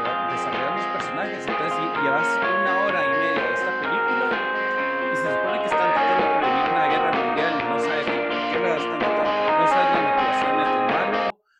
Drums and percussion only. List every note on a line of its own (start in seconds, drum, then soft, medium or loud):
0.05 kick medium
0.05 closed hi-hat medium
0.30 open hi-hat medium
0.53 kick medium
0.53 snare medium
0.53 closed hi-hat medium
0.77 open hi-hat medium
1.00 kick loud
1.00 closed hi-hat medium
1.24 open hi-hat medium
1.48 kick medium
1.48 snare loud
1.48 closed hi-hat medium
1.72 open hi-hat medium
1.95 kick medium
1.95 closed hi-hat medium
2.19 open hi-hat medium
2.42 kick medium
2.42 snare medium
2.66 open hi-hat medium
2.89 kick loud
2.89 closed hi-hat medium
3.12 open hi-hat medium
3.36 kick medium
3.36 snare loud
3.36 closed hi-hat medium
3.60 open hi-hat medium
3.84 kick medium
3.84 closed hi-hat medium
4.08 open hi-hat medium
4.31 kick medium
4.31 snare medium
4.31 closed hi-hat medium
4.55 open hi-hat medium
5.72 kick loud
5.72 crash medium
5.96 hi-hat pedal medium
5.96 open hi-hat medium
6.19 kick loud
6.19 snare loud
6.19 hi-hat pedal medium
6.19 open hi-hat medium
6.43 hi-hat pedal medium
6.43 open hi-hat medium
6.66 kick loud
6.66 hi-hat pedal medium
6.66 open hi-hat medium
6.90 hi-hat pedal medium
6.90 open hi-hat medium
7.13 kick loud
7.13 snare loud
7.13 hi-hat pedal medium
7.13 open hi-hat medium
7.37 hi-hat pedal medium
7.37 open hi-hat medium
7.60 kick loud
7.60 hi-hat pedal medium
7.60 open hi-hat medium
7.84 hi-hat pedal medium
7.84 open hi-hat medium
8.07 kick loud
8.07 snare loud
8.07 hi-hat pedal medium
8.07 open hi-hat medium
8.31 hi-hat pedal medium
8.31 open hi-hat medium
8.54 kick loud
8.54 hi-hat pedal medium
8.54 open hi-hat medium
8.77 hi-hat pedal medium
8.77 open hi-hat medium
9.00 kick loud
9.00 snare loud
9.00 hi-hat pedal medium
9.00 open hi-hat medium
9.25 hi-hat pedal medium
9.25 open hi-hat medium
9.48 kick medium
9.48 hi-hat pedal medium
9.48 open hi-hat medium
9.71 hi-hat pedal medium
9.71 open hi-hat medium
9.94 kick loud
9.94 snare loud
9.94 hi-hat pedal medium
9.94 open hi-hat medium
10.17 hi-hat pedal medium
10.17 open hi-hat medium
10.41 kick loud
10.41 hi-hat pedal medium
10.41 open hi-hat medium
10.65 hi-hat pedal medium
10.65 open hi-hat medium
10.89 kick loud
10.89 snare loud
10.89 hi-hat pedal medium
10.89 open hi-hat medium
11.13 hi-hat pedal medium
11.13 open hi-hat medium